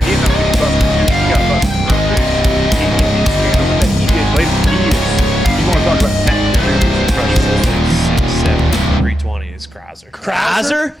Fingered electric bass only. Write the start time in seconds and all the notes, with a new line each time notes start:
0.00 C1
0.54 C#1
1.08 G1
1.35 F1
1.62 C1
1.89 G#1
2.17 C1
2.71 C#1
3.26 G1
3.54 F1
3.82 C1
4.09 G#1
4.36 C1
4.91 C#1
5.45 G1
5.73 F1
6.00 C1
6.27 G#1
6.55 C1
7.09 C#1
7.63 D#1
8.73 C1